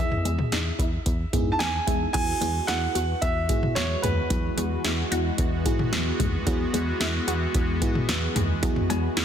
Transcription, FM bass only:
0.00 0.17 E2 loud
0.25 0.44 E2 loud
0.52 0.71 E2 loud
0.79 0.98 E2 loud
1.06 1.25 E2 loud
1.33 1.52 G#2 medium
1.60 1.79 E2 loud
1.87 2.06 E2 loud
2.14 2.33 E2 loud
2.41 2.60 E2 loud
2.68 2.87 E2 loud
2.95 3.14 E2 medium
3.22 3.51 E2 loud
3.49 3.68 G#2 medium
3.76 3.95 E2 loud
4.03 4.22 D#2 medium
4.30 4.49 E2 loud
4.57 4.76 E2 loud
4.84 5.03 E2 loud
5.12 5.31 E2 loud
5.38 5.67 E2 loud
5.66 5.85 G#2 medium
5.93 6.11 E2 loud
6.20 6.39 D#2 medium
6.47 6.66 E2 loud
6.73 6.92 E2 loud
7.00 7.19 E2 loud
7.28 7.47 E2 medium
7.55 7.83 E2 loud
7.82 8.01 G#2 medium
8.09 8.28 E2 loud
8.36 8.55 D#2 medium
8.63 8.82 E2 loud
8.90 9.09 E2 loud
9.17 9.24 E2 loud

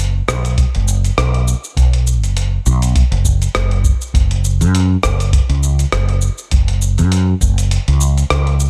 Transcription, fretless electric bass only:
0.00 0.20 F#1 loud
0.28 0.64 B1 loud
0.75 1.10 F#1 medium
1.18 1.53 B1 loud
1.77 2.23 B1 medium
2.23 2.58 F#1 loud
2.66 3.02 B1 loud
3.11 3.46 F#1 medium
3.55 3.91 F#1 medium
4.14 4.63 F#1 loud
4.61 4.95 F#2 loud
5.03 5.39 F#1 loud
5.49 5.84 C#2 medium
5.93 6.28 F#1 medium
6.52 7.00 F#1 medium
6.99 7.33 F#2 medium
7.41 7.77 F#1 loud
7.88 8.22 C#2 medium
8.30 8.66 C#2 medium

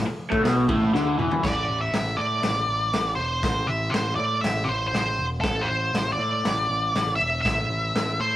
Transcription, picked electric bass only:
0.06 muted picked electric bass stroke soft
0.32 0.43 A2 loud
0.44 0.66 B1 loud
0.69 0.91 A1 medium
0.94 1.16 D2 medium
1.18 1.41 E2 loud
1.44 1.67 A1 medium
1.68 1.91 A1 medium
1.92 2.16 A1 medium
2.17 2.41 A2 medium
2.42 2.66 A1 medium
2.67 2.92 A1 medium
2.93 3.16 A1 medium
3.17 3.42 E1 medium
3.43 3.67 A1 medium
3.68 3.92 A1 medium
3.93 4.17 A1 medium
4.18 4.42 A2 medium
4.43 4.67 A1 loud
4.69 4.93 A1 medium
4.94 5.18 A1 medium
5.19 5.43 E1 medium
5.44 5.68 A1 medium
5.70 5.92 A1 medium
5.93 6.17 A1 medium
6.18 6.43 A2 medium
6.44 6.68 A1 medium
6.70 6.94 A1 medium
6.95 7.19 A1 loud
7.20 7.44 E1 medium
7.45 7.68 A1 medium
7.69 7.93 A1 medium
7.95 8.19 A1 medium
8.19 8.36 A2 medium

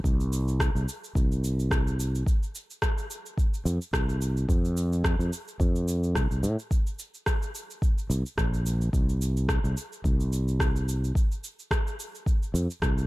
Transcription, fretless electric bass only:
0.04 0.70 C2 medium
0.75 0.85 C2 medium
1.15 2.22 C2 medium
3.65 3.78 F2 medium
3.93 4.45 C2 medium
4.49 5.15 F2 medium
5.19 5.29 F2 medium
5.60 6.15 F2 medium
6.15 6.27 C2 medium
6.31 6.45 C2 medium
6.43 6.55 A2 medium
8.10 8.22 C2 medium
8.37 8.89 A#1 medium
8.93 9.59 C2 medium
9.64 9.74 C2 medium
10.04 11.11 C2 medium
12.54 12.66 F2 medium
12.82 13.06 C2 medium

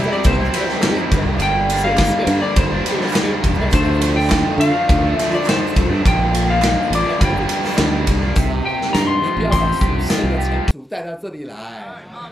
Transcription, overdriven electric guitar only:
0.00 0.39 C3 medium
0.00 0.13 G3 medium
0.00 0.11 C4 medium
0.10 0.41 G3 medium
0.10 0.39 C4 medium
0.10 0.38 E4 medium
0.39 0.53 G3 medium
0.39 0.54 C4 medium
0.39 0.55 E4 medium
0.53 0.82 C3 medium
0.53 0.71 G3 medium
0.53 0.69 C4 medium
0.53 0.68 E4 medium
0.69 0.84 G3 medium
0.69 0.85 C4 medium
0.69 0.86 E4 medium
0.83 1.10 C3 loud
0.83 1.00 G3 loud
0.83 0.99 C4 loud
0.83 0.98 E4 loud
0.99 1.12 G3 medium
0.99 1.11 C4 medium
0.99 1.10 E4 medium
1.12 1.39 G2 loud
1.12 1.39 D3 medium
1.12 1.29 G3 loud
1.12 1.27 A#3 loud
1.12 1.26 D4 medium
1.26 1.40 G3 medium
1.26 1.41 A#3 medium
1.26 1.42 D4 medium
1.40 1.97 G2 medium
1.40 1.68 D3 loud
1.40 1.69 G3 medium
1.40 1.70 A#3 medium
1.40 1.72 D4 loud
1.69 1.99 D3 medium
1.69 1.86 G3 medium
1.69 1.85 A#3 medium
1.69 1.84 D4 medium
1.85 1.99 G3 medium
1.85 2.00 A#3 medium
1.85 2.01 D4 medium
1.98 2.56 G2 loud
1.98 2.26 D3 medium
1.98 2.28 G3 loud
1.98 2.29 A#3 loud
1.98 2.31 D4 loud
2.27 2.71 D3 medium
2.27 2.44 G3 medium
2.27 2.42 A#3 medium
2.27 2.41 D4 medium
2.41 2.73 G3 medium
2.41 2.71 A#3 medium
2.41 2.71 D4 medium
2.71 2.85 G3 medium
2.71 2.86 A#3 medium
2.71 2.88 D4 medium
2.86 3.13 D3 medium
2.86 3.01 G3 medium
2.86 3.00 A#3 medium
2.86 2.99 D4 medium
2.99 3.14 G3 medium
2.99 3.15 A#3 medium
2.99 3.16 D4 medium
3.13 3.57 G2 medium
3.13 3.58 D3 loud
3.13 3.30 G3 loud
3.13 3.29 A#3 loud
3.13 3.27 D4 loud
3.28 3.58 G3 medium
3.28 3.57 A#3 medium
3.28 3.56 D4 medium
3.56 3.71 G3 medium
3.56 3.71 A#3 medium
3.56 3.73 D4 medium
3.70 3.99 D3 medium
3.70 4.00 F3 loud
3.70 4.01 A3 medium
3.70 4.03 D4 medium
4.00 4.27 D3 medium
4.00 4.17 F3 medium
4.00 4.15 A3 medium
4.00 4.15 D4 medium
4.16 4.29 F3 medium
4.16 4.30 A3 medium
4.16 4.31 D4 medium
4.29 4.57 D3 loud
4.29 4.58 F3 loud
4.29 4.59 A3 loud
4.29 4.61 D4 loud
4.58 5.02 D3 medium
4.58 4.75 F3 medium
4.58 4.73 A3 medium
4.58 4.72 D4 medium
4.73 5.04 F3 medium
4.73 5.02 A3 medium
4.73 5.00 D4 medium
5.01 5.17 F3 medium
5.01 5.17 A3 medium
5.01 5.18 D4 medium
5.17 5.43 D3 medium
5.17 5.31 F3 medium
5.17 5.30 A3 medium
5.17 5.28 D4 medium
5.30 5.45 F3 medium
5.30 5.45 A3 medium
5.30 5.47 D4 medium
5.45 5.89 D3 loud
5.45 5.62 F3 loud
5.45 5.61 A3 loud
5.45 5.59 D4 loud
5.60 5.91 F3 medium
5.60 5.89 A3 medium
5.60 5.88 D4 medium
5.89 6.03 F3 medium
5.89 6.03 A3 medium
5.89 6.02 D4 medium
6.02 6.59 A#2 medium
6.02 6.31 D3 loud
6.02 6.32 F3 medium
6.02 6.33 A#3 medium
6.02 6.33 D4 loud
6.32 6.60 D3 medium
6.32 6.49 F3 medium
6.32 6.48 A#3 medium
6.32 6.46 D4 medium
6.47 6.62 F3 medium
6.47 6.62 A#3 medium
6.47 6.63 D4 medium
6.61 7.17 A#2 medium
6.61 6.90 D3 medium
6.61 6.91 F3 loud
6.61 6.92 A#3 medium
6.61 6.93 D4 loud
6.91 7.18 D3 medium
6.91 7.06 F3 medium
6.91 7.05 A#3 medium
6.91 7.03 D4 medium
7.04 7.19 F3 medium
7.04 7.18 A#3 medium
7.04 7.17 D4 medium
7.18 7.62 G2 medium
7.18 7.45 D3 loud
7.18 7.35 G3 loud
7.18 7.33 A#3 medium
7.18 7.32 D4 loud
7.33 7.46 G3 medium
7.33 7.47 A#3 medium
7.33 7.48 D4 medium
7.46 7.76 D3 medium
7.46 7.64 G3 medium
7.46 7.63 A#3 medium
7.46 7.61 D4 medium
7.63 7.77 G3 medium
7.63 7.77 A#3 medium
7.63 7.78 D4 medium
7.76 8.20 G2 loud
7.76 8.21 D3 loud
7.76 7.93 G3 loud
7.76 7.92 A#3 loud
7.76 7.90 D4 loud
7.91 8.22 G3 medium
7.91 8.20 A#3 medium
7.91 8.19 D4 medium
8.20 8.35 G3 medium
8.20 8.34 A#3 medium
8.20 8.33 D4 medium
8.36 9.80 C3 medium
8.65 9.80 G4 medium
8.95 10.08 F4 medium
9.23 10.68 F3 medium
9.52 10.71 C4 medium
9.81 10.37 G4 medium
10.10 10.71 F4 medium
10.38 10.71 G4 medium
10.67 10.71 C3 medium

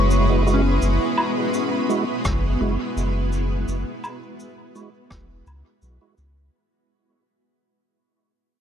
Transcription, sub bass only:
0.00 0.79 F#1 loud
0.82 0.99 F#1 loud
2.25 2.57 F#1 medium
2.61 2.77 F#1 loud
2.97 3.65 F#1 medium
3.68 3.85 F#1 loud
5.11 5.43 E1 medium
5.47 5.63 C#2 loud
5.82 5.99 B1 medium
6.18 6.50 C#2 medium

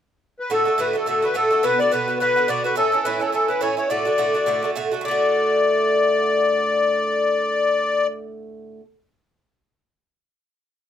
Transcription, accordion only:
0.40 0.51 B4 medium
0.52 0.80 A4 medium
0.80 0.96 B4 medium
0.96 1.07 A4 medium
1.08 1.24 A4 medium
1.24 1.36 B4 medium
1.36 1.64 A4 medium
1.63 1.80 B4 medium
1.79 1.92 D5 loud
1.91 2.19 B4 medium
2.20 2.49 B4 medium
2.48 2.63 D5 medium
2.64 2.76 B4 medium
2.77 3.06 A4 medium
3.04 3.21 B4 medium
3.20 3.31 A4 medium
3.32 3.49 A4 medium
3.48 3.61 B4 medium
3.60 3.75 C#5 medium
3.77 3.90 C#5 medium
3.89 4.71 D5 medium
5.04 8.07 D5 medium

